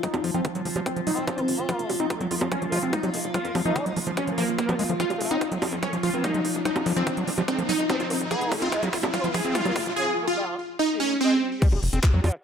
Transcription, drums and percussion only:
0.03 kick, closed hi-hat
0.14 closed hi-hat, high bongo
0.24 open hi-hat
0.34 closed hi-hat
0.45 kick, closed hi-hat
0.55 closed hi-hat
0.65 open hi-hat
0.76 closed hi-hat, high bongo
0.86 kick, closed hi-hat
0.96 closed hi-hat
1.07 open hi-hat
1.17 closed hi-hat
1.27 kick, closed hi-hat, high bongo
1.38 closed hi-hat
1.48 open hi-hat
1.58 closed hi-hat
1.69 kick, closed hi-hat
1.79 closed hi-hat
1.90 open hi-hat, high bongo
2.00 closed hi-hat
2.10 kick, closed hi-hat
2.21 closed hi-hat
2.31 open hi-hat
2.41 closed hi-hat, high bongo
2.52 kick, closed hi-hat
2.62 closed hi-hat
2.72 open hi-hat
2.83 closed hi-hat
2.93 kick, closed hi-hat
3.03 closed hi-hat, high bongo
3.14 open hi-hat
3.24 closed hi-hat
3.34 kick, closed hi-hat
3.45 closed hi-hat
3.55 open hi-hat, high bongo
3.65 closed hi-hat
3.76 kick, closed hi-hat
3.86 closed hi-hat
3.96 open hi-hat
4.07 closed hi-hat
4.17 kick, closed hi-hat, high bongo
4.27 closed hi-hat
4.38 open hi-hat
4.48 closed hi-hat
4.58 kick, closed hi-hat
4.69 closed hi-hat, high bongo
4.79 open hi-hat
4.90 closed hi-hat
5.00 kick, closed hi-hat
5.10 closed hi-hat, high bongo
5.21 open hi-hat
5.31 closed hi-hat
5.41 kick, closed hi-hat
5.52 closed hi-hat
5.62 open hi-hat, high bongo
5.72 closed hi-hat
5.83 kick, closed hi-hat
5.93 closed hi-hat
6.03 open hi-hat
6.14 closed hi-hat
6.24 kick, closed hi-hat, high bongo
6.34 closed hi-hat
6.45 open hi-hat
6.55 closed hi-hat
6.65 kick, closed hi-hat
6.76 closed hi-hat, high bongo
6.86 open hi-hat
6.96 closed hi-hat
7.07 kick, closed hi-hat
7.17 closed hi-hat
7.27 open hi-hat
7.38 closed hi-hat, high bongo
7.48 kick, closed hi-hat
7.59 closed hi-hat
7.69 open hi-hat
7.79 closed hi-hat
7.90 kick, closed hi-hat, high bongo
8.00 closed hi-hat
8.10 open hi-hat
8.21 closed hi-hat
8.31 kick, closed hi-hat
8.41 closed hi-hat
8.52 kick, open hi-hat, high bongo
8.62 closed hi-hat
8.72 kick, closed hi-hat
8.83 closed hi-hat
8.93 kick, open hi-hat
9.03 high bongo
9.14 kick, closed hi-hat
9.24 closed hi-hat
9.34 kick, open hi-hat
9.45 closed hi-hat
9.55 kick, closed hi-hat
9.65 closed hi-hat, high bongo
9.76 kick, open hi-hat
9.86 closed hi-hat
11.62 kick, closed hi-hat, crash
11.72 high bongo
11.83 open hi-hat
11.93 closed hi-hat
12.03 kick, clap, closed hi-hat
12.24 open hi-hat, high bongo

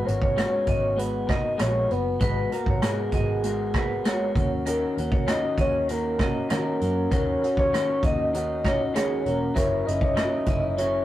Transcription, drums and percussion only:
0.08 closed hi-hat
0.22 kick
0.38 cross-stick, closed hi-hat
0.67 kick, closed hi-hat
0.99 closed hi-hat
1.29 kick, cross-stick, closed hi-hat
1.59 cross-stick, closed hi-hat
1.91 closed hi-hat
2.20 kick, closed hi-hat
2.52 closed hi-hat
2.66 kick
2.82 cross-stick, closed hi-hat
3.12 kick, closed hi-hat
3.44 closed hi-hat
3.74 kick, cross-stick, closed hi-hat
4.05 cross-stick, closed hi-hat
4.35 kick, closed hi-hat
4.66 closed hi-hat
4.98 closed hi-hat
5.12 kick
5.28 cross-stick, closed hi-hat
5.58 kick, closed hi-hat
5.89 closed hi-hat
6.19 kick, cross-stick, closed hi-hat
6.50 cross-stick, closed hi-hat
6.81 closed hi-hat
7.12 kick, closed hi-hat
7.44 closed hi-hat
7.57 kick
7.74 cross-stick, closed hi-hat
8.03 kick, closed hi-hat
8.34 closed hi-hat
8.64 kick, cross-stick, closed hi-hat
8.96 cross-stick, closed hi-hat
9.26 closed hi-hat
9.56 kick, closed hi-hat
9.88 closed hi-hat
10.01 kick
10.17 cross-stick, closed hi-hat
10.46 kick, closed hi-hat
10.78 closed hi-hat

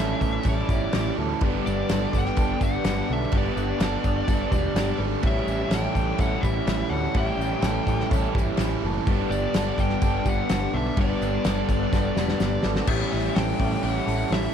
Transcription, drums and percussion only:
0.21 kick, tambourine
0.43 kick, tambourine, crash
0.69 kick, tambourine
0.93 snare, tambourine, crash
1.41 kick, crash
1.67 tambourine
1.89 snare, tambourine, crash
2.13 kick, tambourine
2.25 snare
2.37 kick, tambourine, crash
2.61 kick, tambourine
2.84 snare, tambourine, crash
3.32 kick, tambourine, crash
3.57 tambourine
3.80 snare, tambourine, crash
4.04 kick, tambourine
4.28 kick, tambourine, crash
4.52 kick, tambourine
4.76 snare, tambourine, crash
5.23 kick, crash
5.48 tambourine
5.71 snare, tambourine, crash
5.95 kick, tambourine
6.18 kick, tambourine, crash
6.43 kick, tambourine
6.67 snare, tambourine, crash
7.14 kick, crash
7.41 tambourine
7.62 snare, tambourine, crash
7.87 kick, tambourine
8.00 snare
8.11 kick, tambourine, crash
8.35 kick, tambourine
8.57 snare, tambourine, crash
9.07 kick, crash
9.32 tambourine
9.54 snare, tambourine, crash
9.78 kick, tambourine
9.89 snare
10.02 kick, tambourine, crash
10.26 kick, tambourine
10.49 snare, tambourine, crash
10.97 kick, tambourine, crash
11.22 tambourine
11.44 snare, tambourine, crash
11.69 kick, tambourine
11.93 kick, snare, tambourine
12.17 snare, tambourine
12.28 snare
12.40 snare, tambourine
12.63 snare, tambourine
12.75 snare
12.87 kick, crash
13.11 open hi-hat
13.36 snare, open hi-hat
13.60 kick, open hi-hat
13.83 open hi-hat
14.08 open hi-hat
14.32 snare, open hi-hat

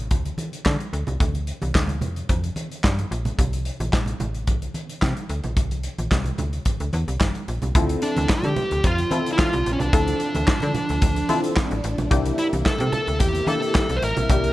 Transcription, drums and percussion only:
0.11 kick, closed hi-hat, high conga
0.25 closed hi-hat, muted conga
0.38 closed hi-hat, high conga
0.53 closed hi-hat
0.65 kick, snare, clap, high conga
0.80 closed hi-hat
0.93 closed hi-hat
1.07 closed hi-hat, low conga
1.20 kick, closed hi-hat, muted conga
1.35 closed hi-hat
1.47 closed hi-hat
1.62 closed hi-hat, high conga
1.75 kick, snare, clap
1.87 closed hi-hat, muted conga, low conga
2.01 closed hi-hat, low conga
2.16 closed hi-hat
2.29 kick, closed hi-hat, high conga
2.44 closed hi-hat, muted conga
2.56 closed hi-hat, high conga
2.72 closed hi-hat
2.84 kick, snare, clap, high conga
2.98 closed hi-hat, muted conga
3.12 closed hi-hat
3.25 closed hi-hat, low conga
3.39 kick, closed hi-hat
3.53 closed hi-hat, muted conga
3.65 closed hi-hat
3.80 closed hi-hat, high conga
3.93 kick, snare, clap
4.06 closed hi-hat, low conga
4.20 closed hi-hat, low conga
4.35 closed hi-hat
4.47 kick, closed hi-hat, muted conga, high conga
4.62 closed hi-hat, muted conga
4.74 closed hi-hat, high conga
4.89 closed hi-hat
5.02 kick, snare, clap, muted conga, high conga
5.17 closed hi-hat, muted conga
5.29 closed hi-hat
5.44 closed hi-hat, low conga
5.57 kick, closed hi-hat, muted conga
5.71 closed hi-hat, muted conga
5.83 closed hi-hat
5.98 closed hi-hat, high conga
6.11 kick, snare, clap
6.24 closed hi-hat, muted conga, low conga
6.38 closed hi-hat, low conga
6.53 closed hi-hat
6.65 kick, closed hi-hat, muted conga, high conga
6.80 closed hi-hat, muted conga
6.93 closed hi-hat, high conga
7.08 closed hi-hat
7.20 kick, snare, clap, muted conga, high conga
7.35 closed hi-hat, muted conga
7.48 closed hi-hat
7.62 closed hi-hat, low conga
7.75 kick, closed hi-hat, muted conga
7.89 closed hi-hat, muted conga
8.02 closed hi-hat
8.16 closed hi-hat, high conga
8.29 kick, snare, clap
8.42 closed hi-hat, low conga
8.56 closed hi-hat, low conga
8.71 closed hi-hat
8.84 kick, closed hi-hat
8.98 closed hi-hat, muted conga
9.11 closed hi-hat, high conga
9.26 closed hi-hat
9.38 kick, snare, clap, muted conga, high conga
9.53 closed hi-hat, muted conga
9.66 closed hi-hat
9.80 closed hi-hat, low conga
9.93 kick, closed hi-hat
10.08 closed hi-hat, muted conga
10.20 closed hi-hat
10.35 closed hi-hat, high conga
10.48 kick, snare, clap
10.60 closed hi-hat, muted conga, low conga
10.74 closed hi-hat, low conga
10.89 closed hi-hat
11.02 kick, closed hi-hat, muted conga
11.16 closed hi-hat, muted conga
11.29 closed hi-hat, high conga
11.44 closed hi-hat
11.57 kick, snare, clap, muted conga, high conga
11.71 closed hi-hat, muted conga
11.84 closed hi-hat
11.98 closed hi-hat, low conga
12.11 kick, closed hi-hat, muted conga
12.26 closed hi-hat, muted conga
12.38 closed hi-hat
12.53 closed hi-hat, high conga
12.66 kick, snare, clap
12.78 closed hi-hat, muted conga, low conga
12.92 closed hi-hat, low conga
13.07 closed hi-hat
13.20 kick, closed hi-hat, muted conga
13.35 closed hi-hat
13.47 closed hi-hat, high conga
13.62 closed hi-hat
13.75 kick, snare, clap, high conga
13.90 closed hi-hat, muted conga
14.03 closed hi-hat
14.17 closed hi-hat, low conga
14.30 kick, closed hi-hat
14.44 closed hi-hat

